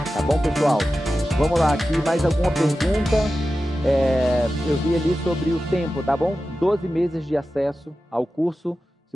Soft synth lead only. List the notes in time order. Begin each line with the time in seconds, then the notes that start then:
0.07 A5
0.32 F5
0.57 D5
0.82 D5
1.32 F5
1.57 E5
1.82 D5
2.07 C5
2.32 D5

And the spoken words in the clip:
Tá bom, pessoal? Vamos lá aqui, mais alguma pergunta? É, eu vi ali sobre o tempo, tá bom? 12 meses de acesso ao curso. Se